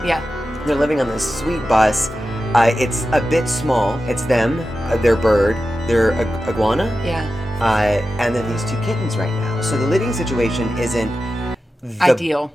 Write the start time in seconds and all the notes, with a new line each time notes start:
Already playing: D1 D2 F#5
0.12 B4
0.28 F#4
0.42 B3
0.57 D3
0.73 B3
0.87 C1 C2
1.03 E4
1.16 G4
1.32 C5
1.47 B5
1.63 E5
1.78 G5
1.93 E5
2.09 A1 A2
2.24 E4
2.39 G4
2.54 C5
2.70 B1 B2
2.87 D#4
3.02 F#4
3.17 B4
3.33 F#5
3.49 D#5
3.64 F#5
3.80 D#5
3.97 B4
4.13 D#4
4.29 F#3
4.44 D#4
4.58 E1 E2 E5
4.74 G5
4.79 B2
4.88 B4
5.03 E5
5.19 B5
5.34 A5
5.49 B5
5.62 A5
5.78 B5
5.93 G5
5.99 B2
6.09 B5
6.24 G5
6.40 G1 G2 E5
6.55 G3 G5
6.68 B4
6.83 E5
6.98 B5
7.14 A5
7.29 B5
7.45 A5
7.59 B5
7.75 G5
7.80 G3
7.91 B5
8.05 G5
8.20 A1 A2 E5
8.35 F#5
8.40 E3
8.50 C5
8.65 E5
8.81 C6
8.95 B5
9.10 C6
9.25 B5
9.41 C6
9.55 F#5
9.61 E3
9.71 C6
9.85 F#5
9.99 B1 B2 D#5
10.14 A5
10.18 F#3
10.28 B4
10.43 D#5
10.58 B5
10.74 A5
10.90 B5
11.05 A5
11.19 B5
11.34 A5
11.39 F#3
11.50 B5